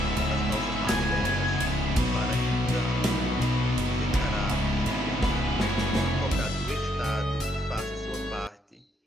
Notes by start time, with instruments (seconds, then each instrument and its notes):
Already playing: fingered electric bass C#1, distorted electric guitar C#2 G#2 C#3 G#3 B3 E4, lead electric guitar E5
0.15 fingered electric bass C#1, distorted electric guitar C#3 G#3 B3 E4, lead electric guitar E5, ride
0.51 fingered electric bass G#1, distorted electric guitar C#3 G#3 B3 E4, ride
0.87 fingered electric bass C#1, distorted electric guitar C#2 G#2 C#3 G#3 B3 E4, lead electric guitar G#5, snare, ride
1.23 fingered electric bass F#1, distorted electric guitar C#2 G#2 C#3 G#3 B3 E4, ride
1.59 fingered electric bass C#1, distorted electric guitar C#3 G#3 B3 E4, ride
1.96 fingered electric bass B1, distorted electric guitar B2 F#3 B3 D#4 F#4 B4, kick, ride
2.32 fingered electric bass B1, distorted electric guitar B3 D#4 F#4 B4, ride
2.68 fingered electric bass B1, distorted electric guitar B3 D#4 F#4, ride
2.73 distorted electric guitar B4
3.04 distorted electric guitar B2 F#3 D#4 F#4 B4, snare, ride
3.09 distorted electric guitar B3
3.40 fingered electric bass B1, distorted electric guitar B2 F#3 B3 D#4, ride
3.44 distorted electric guitar F#4 B4
3.77 fingered electric bass F#1, distorted electric guitar D#4 F#4 B4, ride
3.82 distorted electric guitar B3
4.13 fingered electric bass C#1, distorted electric guitar C#2 G#2 C#3 G#3 B3 E4, kick, ride
4.49 fingered electric bass C#1, distorted electric guitar C#3 G#3 B3 E4, ride
4.86 fingered electric bass G#1, distorted electric guitar C#3 G#3 B3 E4, ride
5.23 fingered electric bass C#1, distorted electric guitar C#2 G#2 C#3 G#3 B3 E4, lead electric guitar B4, kick, snare
5.57 fingered electric bass F#1, distorted electric guitar C#2 G#2 C#3 G#3, lead electric guitar C#5, snare
5.62 distorted electric guitar B3 E4
5.78 snare
5.94 fingered electric bass F1, distorted electric guitar G#3 B3 E4, snare
5.99 distorted electric guitar C#3
6.31 fingered electric bass F#1, clean electric guitar F#2, lead electric guitar E5, kick, crash
6.66 fingered electric bass F#1, clean electric guitar A3, lead electric guitar D#5, closed hi-hat
7.03 fingered electric bass C#2, clean electric guitar C#4, closed hi-hat
7.39 fingered electric bass F#1, clean electric guitar F#3, lead electric guitar E5, closed hi-hat
7.76 fingered electric bass G#1, clean electric guitar A3, lead electric guitar C#5, closed hi-hat
8.13 clean electric guitar F#3, closed hi-hat